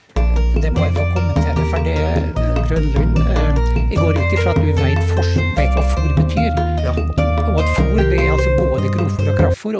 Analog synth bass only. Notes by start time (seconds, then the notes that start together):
0.16 A#1
0.76 F2
1.36 D#2
2.36 A#1
2.76 A1
2.96 A#1
3.96 F2
4.56 F2
5.57 C2
5.97 D2
6.17 D#2
7.17 D#2
7.77 C2
8.78 G2
9.18 G2
9.39 F2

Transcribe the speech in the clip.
Det må jeg få kommentere. For det, Grønlund, eh, jeg går ut ifra at du vet, hva fôr betyr. Ja. Og fôr det er altså både grovfôr og kraftfôr.